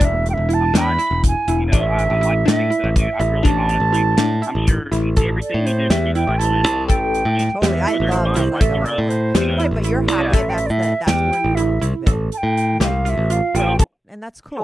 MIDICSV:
0, 0, Header, 1, 5, 480
1, 0, Start_track
1, 0, Key_signature, 0, "minor"
1, 0, Tempo, 491803
1, 11, Time_signature, 7, 3, 24, 8
1, 13511, End_track
2, 0, Start_track
2, 0, Title_t, "Flute"
2, 0, Program_c, 0, 73
2, 47, Note_on_c, 0, 76, 93
2, 268, Note_off_c, 0, 76, 0
2, 290, Note_on_c, 0, 79, 76
2, 326, Note_on_c, 0, 76, 83
2, 336, Note_off_c, 0, 79, 0
2, 524, Note_on_c, 0, 81, 95
2, 539, Note_off_c, 0, 76, 0
2, 747, Note_off_c, 0, 81, 0
2, 761, Note_on_c, 0, 83, 108
2, 1192, Note_off_c, 0, 83, 0
2, 1251, Note_on_c, 0, 80, 87
2, 1566, Note_off_c, 0, 80, 0
2, 1744, Note_on_c, 0, 76, 99
2, 2396, Note_off_c, 0, 76, 0
2, 2453, Note_on_c, 0, 76, 97
2, 2878, Note_off_c, 0, 76, 0
2, 2928, Note_on_c, 0, 76, 81
2, 3355, Note_off_c, 0, 76, 0
2, 3375, Note_on_c, 0, 81, 99
2, 4531, Note_off_c, 0, 81, 0
2, 5278, Note_on_c, 0, 74, 71
2, 5524, Note_on_c, 0, 72, 75
2, 5539, Note_off_c, 0, 74, 0
2, 5764, Note_on_c, 0, 76, 88
2, 5779, Note_off_c, 0, 72, 0
2, 5998, Note_off_c, 0, 76, 0
2, 6004, Note_on_c, 0, 79, 84
2, 6232, Note_on_c, 0, 81, 87
2, 6246, Note_off_c, 0, 79, 0
2, 6705, Note_off_c, 0, 81, 0
2, 6711, Note_on_c, 0, 79, 91
2, 7399, Note_off_c, 0, 79, 0
2, 7436, Note_on_c, 0, 79, 80
2, 7479, Note_on_c, 0, 76, 87
2, 7489, Note_off_c, 0, 79, 0
2, 7918, Note_on_c, 0, 72, 80
2, 7933, Note_off_c, 0, 76, 0
2, 8406, Note_on_c, 0, 76, 92
2, 8420, Note_off_c, 0, 72, 0
2, 8636, Note_on_c, 0, 74, 78
2, 8651, Note_off_c, 0, 76, 0
2, 8870, Note_on_c, 0, 72, 68
2, 8885, Note_off_c, 0, 74, 0
2, 9359, Note_off_c, 0, 72, 0
2, 9832, Note_on_c, 0, 74, 74
2, 10075, Note_on_c, 0, 76, 87
2, 10090, Note_off_c, 0, 74, 0
2, 10241, Note_on_c, 0, 79, 80
2, 10251, Note_off_c, 0, 76, 0
2, 10287, Note_on_c, 0, 76, 87
2, 10297, Note_off_c, 0, 79, 0
2, 10407, Note_on_c, 0, 74, 80
2, 10417, Note_off_c, 0, 76, 0
2, 10453, Note_on_c, 0, 76, 87
2, 10462, Note_off_c, 0, 74, 0
2, 10779, Note_off_c, 0, 76, 0
2, 10784, Note_on_c, 0, 79, 95
2, 11274, Note_on_c, 0, 76, 77
2, 11289, Note_off_c, 0, 79, 0
2, 11522, Note_off_c, 0, 76, 0
2, 12041, Note_on_c, 0, 81, 76
2, 12080, Note_on_c, 0, 79, 83
2, 12090, Note_off_c, 0, 81, 0
2, 12474, Note_off_c, 0, 79, 0
2, 12528, Note_on_c, 0, 77, 79
2, 12778, Note_on_c, 0, 76, 83
2, 12793, Note_off_c, 0, 77, 0
2, 13005, Note_on_c, 0, 77, 80
2, 13020, Note_off_c, 0, 76, 0
2, 13232, Note_on_c, 0, 79, 90
2, 13247, Note_off_c, 0, 77, 0
2, 13458, Note_off_c, 0, 79, 0
2, 13464, Note_on_c, 0, 81, 105
2, 13511, Note_off_c, 0, 81, 0
2, 13511, End_track
3, 0, Start_track
3, 0, Title_t, "Synth pluck"
3, 0, Program_c, 1, 84
3, 2, Note_on_c, 1, 62, 88
3, 357, Note_off_c, 1, 62, 0
3, 476, Note_on_c, 1, 64, 72
3, 657, Note_off_c, 1, 64, 0
3, 719, Note_on_c, 1, 62, 82
3, 899, Note_off_c, 1, 62, 0
3, 961, Note_on_c, 1, 64, 79
3, 1317, Note_off_c, 1, 64, 0
3, 1443, Note_on_c, 1, 64, 78
3, 1621, Note_off_c, 1, 64, 0
3, 1681, Note_on_c, 1, 62, 90
3, 2036, Note_off_c, 1, 62, 0
3, 2159, Note_on_c, 1, 64, 77
3, 2338, Note_off_c, 1, 64, 0
3, 2396, Note_on_c, 1, 62, 89
3, 2577, Note_off_c, 1, 62, 0
3, 2638, Note_on_c, 1, 64, 71
3, 2994, Note_off_c, 1, 64, 0
3, 3118, Note_on_c, 1, 64, 74
3, 3297, Note_off_c, 1, 64, 0
3, 3348, Note_on_c, 1, 62, 88
3, 3707, Note_off_c, 1, 62, 0
3, 3831, Note_on_c, 1, 64, 73
3, 4013, Note_off_c, 1, 64, 0
3, 4073, Note_on_c, 1, 62, 83
3, 4254, Note_off_c, 1, 62, 0
3, 4314, Note_on_c, 1, 64, 76
3, 4671, Note_off_c, 1, 64, 0
3, 4797, Note_on_c, 1, 64, 72
3, 4976, Note_off_c, 1, 64, 0
3, 5042, Note_on_c, 1, 69, 81
3, 5395, Note_off_c, 1, 69, 0
3, 5765, Note_on_c, 1, 67, 81
3, 5941, Note_off_c, 1, 67, 0
3, 6006, Note_on_c, 1, 64, 74
3, 6182, Note_off_c, 1, 64, 0
3, 6241, Note_on_c, 1, 64, 77
3, 6418, Note_off_c, 1, 64, 0
3, 6481, Note_on_c, 1, 64, 78
3, 6658, Note_off_c, 1, 64, 0
3, 6719, Note_on_c, 1, 69, 91
3, 7074, Note_off_c, 1, 69, 0
3, 7437, Note_on_c, 1, 67, 84
3, 7616, Note_off_c, 1, 67, 0
3, 7680, Note_on_c, 1, 64, 69
3, 7858, Note_off_c, 1, 64, 0
3, 7925, Note_on_c, 1, 64, 78
3, 8101, Note_off_c, 1, 64, 0
3, 8165, Note_on_c, 1, 64, 78
3, 8342, Note_off_c, 1, 64, 0
3, 8406, Note_on_c, 1, 69, 87
3, 8759, Note_off_c, 1, 69, 0
3, 9122, Note_on_c, 1, 67, 77
3, 9300, Note_off_c, 1, 67, 0
3, 9368, Note_on_c, 1, 64, 74
3, 9544, Note_off_c, 1, 64, 0
3, 9608, Note_on_c, 1, 64, 74
3, 9784, Note_off_c, 1, 64, 0
3, 9849, Note_on_c, 1, 64, 80
3, 10025, Note_off_c, 1, 64, 0
3, 10092, Note_on_c, 1, 69, 85
3, 10443, Note_off_c, 1, 69, 0
3, 10812, Note_on_c, 1, 67, 85
3, 10987, Note_off_c, 1, 67, 0
3, 11061, Note_on_c, 1, 64, 71
3, 11233, Note_off_c, 1, 64, 0
3, 11295, Note_on_c, 1, 64, 79
3, 11470, Note_off_c, 1, 64, 0
3, 11531, Note_on_c, 1, 64, 76
3, 11707, Note_off_c, 1, 64, 0
3, 11774, Note_on_c, 1, 69, 88
3, 12126, Note_off_c, 1, 69, 0
3, 12497, Note_on_c, 1, 67, 76
3, 12672, Note_off_c, 1, 67, 0
3, 12738, Note_on_c, 1, 65, 77
3, 12913, Note_off_c, 1, 65, 0
3, 12984, Note_on_c, 1, 65, 77
3, 13157, Note_off_c, 1, 65, 0
3, 13222, Note_on_c, 1, 65, 70
3, 13396, Note_off_c, 1, 65, 0
3, 13460, Note_on_c, 1, 69, 86
3, 13511, Note_off_c, 1, 69, 0
3, 13511, End_track
4, 0, Start_track
4, 0, Title_t, "Picked electric bass"
4, 0, Program_c, 2, 34
4, 3, Note_on_c, 2, 28, 98
4, 332, Note_off_c, 2, 28, 0
4, 365, Note_on_c, 2, 28, 77
4, 694, Note_off_c, 2, 28, 0
4, 720, Note_on_c, 2, 40, 98
4, 942, Note_off_c, 2, 40, 0
4, 1082, Note_on_c, 2, 28, 78
4, 1303, Note_off_c, 2, 28, 0
4, 1442, Note_on_c, 2, 28, 83
4, 1663, Note_off_c, 2, 28, 0
4, 1690, Note_on_c, 2, 33, 91
4, 2015, Note_off_c, 2, 33, 0
4, 2049, Note_on_c, 2, 33, 77
4, 2375, Note_off_c, 2, 33, 0
4, 2416, Note_on_c, 2, 45, 92
4, 2630, Note_off_c, 2, 45, 0
4, 2769, Note_on_c, 2, 33, 75
4, 2986, Note_off_c, 2, 33, 0
4, 3120, Note_on_c, 2, 33, 81
4, 3340, Note_off_c, 2, 33, 0
4, 3363, Note_on_c, 2, 33, 85
4, 3691, Note_off_c, 2, 33, 0
4, 3709, Note_on_c, 2, 33, 78
4, 4043, Note_off_c, 2, 33, 0
4, 4084, Note_on_c, 2, 45, 98
4, 4302, Note_off_c, 2, 45, 0
4, 4441, Note_on_c, 2, 33, 75
4, 4661, Note_off_c, 2, 33, 0
4, 4799, Note_on_c, 2, 33, 82
4, 5019, Note_off_c, 2, 33, 0
4, 5043, Note_on_c, 2, 33, 84
4, 5262, Note_off_c, 2, 33, 0
4, 5410, Note_on_c, 2, 45, 68
4, 5734, Note_off_c, 2, 45, 0
4, 5759, Note_on_c, 2, 40, 86
4, 6088, Note_off_c, 2, 40, 0
4, 6123, Note_on_c, 2, 33, 77
4, 6483, Note_off_c, 2, 33, 0
4, 6483, Note_on_c, 2, 36, 81
4, 6724, Note_off_c, 2, 36, 0
4, 6724, Note_on_c, 2, 33, 72
4, 7051, Note_off_c, 2, 33, 0
4, 7079, Note_on_c, 2, 45, 78
4, 7299, Note_off_c, 2, 45, 0
4, 7438, Note_on_c, 2, 40, 85
4, 7659, Note_off_c, 2, 40, 0
4, 7808, Note_on_c, 2, 33, 77
4, 8134, Note_off_c, 2, 33, 0
4, 8164, Note_on_c, 2, 36, 82
4, 8273, Note_off_c, 2, 36, 0
4, 8400, Note_on_c, 2, 33, 92
4, 8621, Note_off_c, 2, 33, 0
4, 8767, Note_on_c, 2, 45, 76
4, 9093, Note_off_c, 2, 45, 0
4, 9121, Note_on_c, 2, 40, 84
4, 9450, Note_off_c, 2, 40, 0
4, 9479, Note_on_c, 2, 33, 73
4, 9838, Note_off_c, 2, 33, 0
4, 9838, Note_on_c, 2, 36, 76
4, 10089, Note_off_c, 2, 36, 0
4, 10089, Note_on_c, 2, 33, 80
4, 10415, Note_off_c, 2, 33, 0
4, 10444, Note_on_c, 2, 45, 86
4, 10664, Note_off_c, 2, 45, 0
4, 10804, Note_on_c, 2, 40, 79
4, 11024, Note_off_c, 2, 40, 0
4, 11169, Note_on_c, 2, 33, 73
4, 11497, Note_off_c, 2, 33, 0
4, 11532, Note_on_c, 2, 36, 71
4, 11640, Note_off_c, 2, 36, 0
4, 11778, Note_on_c, 2, 33, 85
4, 11993, Note_off_c, 2, 33, 0
4, 12133, Note_on_c, 2, 45, 68
4, 12460, Note_off_c, 2, 45, 0
4, 12493, Note_on_c, 2, 36, 83
4, 12820, Note_off_c, 2, 36, 0
4, 12859, Note_on_c, 2, 33, 77
4, 13075, Note_off_c, 2, 33, 0
4, 13221, Note_on_c, 2, 33, 81
4, 13436, Note_off_c, 2, 33, 0
4, 13462, Note_on_c, 2, 33, 88
4, 13511, Note_off_c, 2, 33, 0
4, 13511, End_track
5, 0, Start_track
5, 0, Title_t, "Drums"
5, 7, Note_on_c, 9, 42, 81
5, 8, Note_on_c, 9, 36, 100
5, 105, Note_off_c, 9, 42, 0
5, 106, Note_off_c, 9, 36, 0
5, 253, Note_on_c, 9, 42, 51
5, 350, Note_off_c, 9, 42, 0
5, 490, Note_on_c, 9, 42, 54
5, 587, Note_off_c, 9, 42, 0
5, 732, Note_on_c, 9, 38, 103
5, 732, Note_on_c, 9, 42, 86
5, 830, Note_off_c, 9, 38, 0
5, 830, Note_off_c, 9, 42, 0
5, 969, Note_on_c, 9, 42, 60
5, 1067, Note_off_c, 9, 42, 0
5, 1207, Note_on_c, 9, 36, 96
5, 1207, Note_on_c, 9, 42, 82
5, 1305, Note_off_c, 9, 36, 0
5, 1305, Note_off_c, 9, 42, 0
5, 1443, Note_on_c, 9, 42, 61
5, 1540, Note_off_c, 9, 42, 0
5, 1686, Note_on_c, 9, 42, 83
5, 1689, Note_on_c, 9, 36, 104
5, 1783, Note_off_c, 9, 42, 0
5, 1786, Note_off_c, 9, 36, 0
5, 1939, Note_on_c, 9, 42, 59
5, 2036, Note_off_c, 9, 42, 0
5, 2175, Note_on_c, 9, 42, 61
5, 2273, Note_off_c, 9, 42, 0
5, 2420, Note_on_c, 9, 38, 107
5, 2420, Note_on_c, 9, 42, 79
5, 2518, Note_off_c, 9, 38, 0
5, 2518, Note_off_c, 9, 42, 0
5, 2652, Note_on_c, 9, 42, 58
5, 2749, Note_off_c, 9, 42, 0
5, 2888, Note_on_c, 9, 36, 92
5, 2891, Note_on_c, 9, 42, 77
5, 2986, Note_off_c, 9, 36, 0
5, 2989, Note_off_c, 9, 42, 0
5, 3128, Note_on_c, 9, 42, 54
5, 3226, Note_off_c, 9, 42, 0
5, 3367, Note_on_c, 9, 36, 108
5, 3369, Note_on_c, 9, 42, 69
5, 3464, Note_off_c, 9, 36, 0
5, 3466, Note_off_c, 9, 42, 0
5, 3602, Note_on_c, 9, 42, 55
5, 3700, Note_off_c, 9, 42, 0
5, 3845, Note_on_c, 9, 42, 54
5, 3943, Note_off_c, 9, 42, 0
5, 4077, Note_on_c, 9, 38, 114
5, 4077, Note_on_c, 9, 42, 77
5, 4174, Note_off_c, 9, 38, 0
5, 4174, Note_off_c, 9, 42, 0
5, 4325, Note_on_c, 9, 42, 56
5, 4422, Note_off_c, 9, 42, 0
5, 4560, Note_on_c, 9, 42, 73
5, 4566, Note_on_c, 9, 36, 98
5, 4657, Note_off_c, 9, 42, 0
5, 4663, Note_off_c, 9, 36, 0
5, 4806, Note_on_c, 9, 38, 32
5, 4806, Note_on_c, 9, 42, 64
5, 4904, Note_off_c, 9, 38, 0
5, 4904, Note_off_c, 9, 42, 0
5, 5039, Note_on_c, 9, 42, 72
5, 5045, Note_on_c, 9, 36, 98
5, 5137, Note_off_c, 9, 42, 0
5, 5143, Note_off_c, 9, 36, 0
5, 5287, Note_on_c, 9, 42, 54
5, 5384, Note_off_c, 9, 42, 0
5, 5529, Note_on_c, 9, 42, 57
5, 5627, Note_off_c, 9, 42, 0
5, 5763, Note_on_c, 9, 38, 99
5, 5763, Note_on_c, 9, 42, 70
5, 5860, Note_off_c, 9, 38, 0
5, 5860, Note_off_c, 9, 42, 0
5, 6004, Note_on_c, 9, 42, 54
5, 6102, Note_off_c, 9, 42, 0
5, 6252, Note_on_c, 9, 42, 73
5, 6350, Note_off_c, 9, 42, 0
5, 6497, Note_on_c, 9, 42, 52
5, 6595, Note_off_c, 9, 42, 0
5, 6730, Note_on_c, 9, 42, 74
5, 6731, Note_on_c, 9, 36, 99
5, 6827, Note_off_c, 9, 42, 0
5, 6828, Note_off_c, 9, 36, 0
5, 6973, Note_on_c, 9, 42, 53
5, 7071, Note_off_c, 9, 42, 0
5, 7212, Note_on_c, 9, 38, 30
5, 7212, Note_on_c, 9, 42, 50
5, 7310, Note_off_c, 9, 38, 0
5, 7310, Note_off_c, 9, 42, 0
5, 7449, Note_on_c, 9, 38, 100
5, 7449, Note_on_c, 9, 42, 71
5, 7546, Note_off_c, 9, 38, 0
5, 7546, Note_off_c, 9, 42, 0
5, 7691, Note_on_c, 9, 42, 53
5, 7788, Note_off_c, 9, 42, 0
5, 7918, Note_on_c, 9, 42, 70
5, 8015, Note_off_c, 9, 42, 0
5, 8157, Note_on_c, 9, 42, 54
5, 8255, Note_off_c, 9, 42, 0
5, 8401, Note_on_c, 9, 42, 77
5, 8402, Note_on_c, 9, 36, 99
5, 8498, Note_off_c, 9, 42, 0
5, 8500, Note_off_c, 9, 36, 0
5, 8644, Note_on_c, 9, 42, 52
5, 8742, Note_off_c, 9, 42, 0
5, 8885, Note_on_c, 9, 42, 62
5, 8983, Note_off_c, 9, 42, 0
5, 9124, Note_on_c, 9, 38, 104
5, 9124, Note_on_c, 9, 42, 78
5, 9222, Note_off_c, 9, 38, 0
5, 9222, Note_off_c, 9, 42, 0
5, 9365, Note_on_c, 9, 42, 61
5, 9462, Note_off_c, 9, 42, 0
5, 9600, Note_on_c, 9, 42, 71
5, 9698, Note_off_c, 9, 42, 0
5, 9843, Note_on_c, 9, 42, 57
5, 9941, Note_off_c, 9, 42, 0
5, 10086, Note_on_c, 9, 42, 71
5, 10087, Note_on_c, 9, 36, 103
5, 10184, Note_off_c, 9, 36, 0
5, 10184, Note_off_c, 9, 42, 0
5, 10324, Note_on_c, 9, 42, 55
5, 10421, Note_off_c, 9, 42, 0
5, 10567, Note_on_c, 9, 42, 54
5, 10664, Note_off_c, 9, 42, 0
5, 10810, Note_on_c, 9, 38, 98
5, 10810, Note_on_c, 9, 42, 78
5, 10908, Note_off_c, 9, 38, 0
5, 10908, Note_off_c, 9, 42, 0
5, 11055, Note_on_c, 9, 42, 50
5, 11152, Note_off_c, 9, 42, 0
5, 11293, Note_on_c, 9, 42, 66
5, 11391, Note_off_c, 9, 42, 0
5, 11537, Note_on_c, 9, 42, 50
5, 11634, Note_off_c, 9, 42, 0
5, 11778, Note_on_c, 9, 36, 103
5, 11778, Note_on_c, 9, 42, 71
5, 11876, Note_off_c, 9, 36, 0
5, 11876, Note_off_c, 9, 42, 0
5, 12023, Note_on_c, 9, 42, 54
5, 12121, Note_off_c, 9, 42, 0
5, 12273, Note_on_c, 9, 42, 50
5, 12370, Note_off_c, 9, 42, 0
5, 12503, Note_on_c, 9, 38, 104
5, 12503, Note_on_c, 9, 42, 82
5, 12600, Note_off_c, 9, 38, 0
5, 12600, Note_off_c, 9, 42, 0
5, 12748, Note_on_c, 9, 42, 57
5, 12845, Note_off_c, 9, 42, 0
5, 12981, Note_on_c, 9, 42, 80
5, 13079, Note_off_c, 9, 42, 0
5, 13225, Note_on_c, 9, 42, 58
5, 13323, Note_off_c, 9, 42, 0
5, 13462, Note_on_c, 9, 42, 84
5, 13465, Note_on_c, 9, 36, 100
5, 13511, Note_off_c, 9, 36, 0
5, 13511, Note_off_c, 9, 42, 0
5, 13511, End_track
0, 0, End_of_file